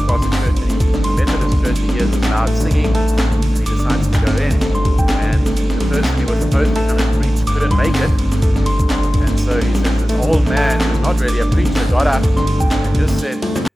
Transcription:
Already playing: detuned saw bass G1, reed electric piano A3, sub drop
0.00 reed electric piano D4
0.09 synth bell C6, kick, ride, high conga, low conga
0.22 snare, high conga, shaker
0.33 snare, clap, open hi-hat, shaker
0.46 kick, shaker
0.56 reed electric piano C4, ride
0.70 reed electric piano A3, snare, shaker
0.80 reed electric piano A4, kick, ride, shaker
0.94 reed electric piano D4, snare, high conga, shaker
1.04 reed electric piano G3, synth bell C6, ride
1.17 kick, shaker
1.28 reed electric piano D4, snare, clap, ride, shaker
1.41 ride, low conga, shaker
1.52 kick, ride
1.65 reed electric piano A3, snare, shaker
1.76 ride, shaker
1.89 snare, shaker
1.99 detuned saw bass A1, reed electric piano G3, snare, ride, high conga
2.13 snare, high conga, shaker
2.23 snare, clap, ride, shaker
2.37 shaker
2.47 reed electric piano A3, ride
2.60 reed electric piano D4, low conga, shaker
2.71 detuned saw bass A1, kick, ride, shaker
2.84 reed electric piano A3, snare, high conga, shaker
2.95 reed electric piano A3, synth bell A5, ride
3.08 shaker
3.19 snare, clap, ride, shaker
3.31 low conga, shaker
3.42 ride
3.56 shaker
3.66 detuned saw bass G1, synth bell D6, ride, shaker
3.79 reed electric piano D4, synth bell D6, shaker
3.90 snare, ride, high conga, low conga
4.03 high conga, shaker
4.14 kick, clap, ride, shaker
4.27 snare, ride, shaker
4.38 reed electric piano C4, ride
4.51 reed electric piano A3, kick, ride, shaker
4.61 reed electric piano A4, snare, ride, shaker
4.74 reed electric piano D4, synth bell C6, high conga, shaker
4.85 reed electric piano G3, kick, ride
4.98 synth bell G5, kick, shaker
5.09 reed electric piano D4, synth bell G5, snare, clap, ride, shaker
5.22 ride, low conga, shaker
5.33 kick, ride
5.46 reed electric piano A3, snare, shaker
5.57 ride, shaker
5.70 snare, shaker
5.80 detuned saw bass A1, reed electric piano G3, snare, ride, high conga
5.93 snare, high conga, shaker
6.04 detuned saw bass C2, snare, clap, ride, shaker
6.17 snare, shaker
6.28 detuned saw bass A1, reed electric piano A3, ride
6.41 reed electric piano D4, low conga, shaker
6.52 detuned saw bass A1, kick, ride, shaker
6.65 reed electric piano A3, snare, high conga, shaker
6.76 reed electric piano A3, synth bell A5, ride
6.89 shaker
6.99 snare, clap, ride, shaker
7.13 low conga, shaker
7.23 ride
7.37 shaker
7.47 detuned saw bass G1, synth bell D6, ride, shaker
7.60 reed electric piano D4, synth bell D6, shaker
7.71 synth bell C6, kick, ride, high conga, low conga
7.84 snare, high conga, shaker
7.95 snare, clap, open hi-hat, shaker
8.08 kick, shaker
8.19 reed electric piano C4, ride
8.32 reed electric piano A3, snare, shaker
8.42 reed electric piano A4, kick, ride, shaker
8.56 reed electric piano D4, snare, high conga, shaker
8.66 reed electric piano G3, synth bell C6, ride
8.79 kick, shaker
8.90 reed electric piano D4, snare, clap, ride, shaker
9.03 ride, low conga, shaker
9.14 kick, ride
9.27 reed electric piano A3, snare, shaker
9.38 ride, shaker
9.51 snare, shaker
9.61 detuned saw bass A1, reed electric piano G3, snare, ride, high conga
9.75 snare, high conga, shaker
9.85 snare, clap, ride, shaker
9.99 shaker
10.09 reed electric piano A3, ride
10.23 reed electric piano D4, low conga, shaker
10.33 detuned saw bass A1, kick, ride, shaker
10.46 reed electric piano A3, snare, high conga, shaker
10.57 reed electric piano A3, synth bell A5, ride
10.70 shaker
10.81 snare, clap, ride, shaker
10.94 low conga, shaker
11.04 ride
11.18 shaker
11.28 detuned saw bass G1, synth bell D6, ride, shaker
11.41 reed electric piano D4, synth bell D6, shaker
11.52 kick, ride, high conga, low conga
11.65 snare, high conga, shaker
11.76 snare, clap, open hi-hat, shaker
11.89 kick, shaker
12.00 reed electric piano C4, ride
12.13 reed electric piano A3, snare, shaker
12.23 reed electric piano A4, kick, ride, shaker
12.37 reed electric piano D4, synth bell C6, snare, high conga, shaker
12.47 reed electric piano G3, ride
12.60 synth bell G5, kick, shaker
12.71 reed electric piano D4, synth bell G5, snare, clap, ride, shaker
12.84 ride, low conga, shaker
12.95 kick, ride
13.08 reed electric piano A3, snare, shaker
13.19 ride, shaker
13.32 shaker
13.42 reed electric piano A3, snare, ride, high conga
13.56 reed electric piano C4, snare, high conga, low conga, shaker

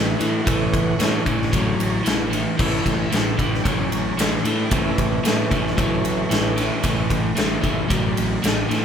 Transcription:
Already playing: picked electric bass A1, overdriven electric guitar A2 E3, tonewheel organ E3 A3
0.17 overdriven electric guitar A2 E3, picked electric bass A2, tonewheel organ D#4, ride
0.22 tonewheel organ E4
0.36 tonewheel organ F#4
0.46 picked electric bass A1, overdriven electric guitar A2 E3, tonewheel organ E3 A3 C#4 A4, kick, ride
0.62 tonewheel organ C#5
0.73 picked electric bass A1, tonewheel organ F#5, kick, ride
0.99 overdriven electric guitar A2 E3, picked electric bass A2, tonewheel organ C#5, snare, ride
1.26 picked electric bass A1, overdriven electric guitar A2 E3, kick, ride
1.42 snare
1.52 picked electric bass A1, overdriven electric guitar A2 F#3, kick, ride
1.80 picked electric bass A1, ride
2.04 picked electric bass A1, overdriven electric guitar A2 E3, snare, ride
2.30 overdriven electric guitar A2 E3, ride
2.58 picked electric bass A1, overdriven electric guitar A2 E3, tonewheel organ E3 A3 C#4 E5, kick, crash
2.86 picked electric bass A1, tonewheel organ C5, kick, ride
3.02 tonewheel organ E5
3.11 picked electric bass A1, overdriven electric guitar A2 E3, snare, ride
3.15 tonewheel organ C5
3.26 tonewheel organ A4
3.37 picked electric bass A1, overdriven electric guitar A2 E3, tonewheel organ G4, kick, ride
3.54 snare
3.64 picked electric bass A1, overdriven electric guitar A2 F#3, kick, ride
3.68 tonewheel organ C#4
3.92 picked electric bass A1, ride
4.18 picked electric bass A1, overdriven electric guitar A2 E3, snare, ride
4.44 picked electric bass A2, overdriven electric guitar A2 E3, tonewheel organ A4, ride
4.59 tonewheel organ G4
4.71 picked electric bass A1, overdriven electric guitar A2 E3, tonewheel organ E3 A3 C4 C#4, kick, ride
4.87 tonewheel organ A4
4.98 picked electric bass A1, tonewheel organ G4, kick, ride
5.12 tonewheel organ C4
5.24 overdriven electric guitar A2 E3, picked electric bass A2, tonewheel organ C#4, snare, ride
5.51 picked electric bass A1, overdriven electric guitar A2 E3, kick, ride
5.67 snare
5.77 picked electric bass A1, overdriven electric guitar A2 F#3, kick, ride
6.04 picked electric bass A1, ride
6.29 picked electric bass A1, overdriven electric guitar A2 E3, snare, ride
6.56 overdriven electric guitar A2 E3, snare, ride
6.82 picked electric bass A1, overdriven electric guitar A2 E3, tonewheel organ E3 A3 C#4, kick, ride
7.10 picked electric bass A1, kick, ride
7.36 picked electric bass A1, overdriven electric guitar A2 E3, snare, ride
7.62 picked electric bass A1, overdriven electric guitar A2 E3, tonewheel organ E3 A3 C#4, kick, ride
7.89 picked electric bass A1, overdriven electric guitar A2 F#3, kick, ride
8.17 picked electric bass A1, ride
8.42 picked electric bass A1, overdriven electric guitar A2 E3, snare, ride
8.69 overdriven electric guitar A2 E3, picked electric bass A2, tonewheel organ A4, ride
8.73 snare

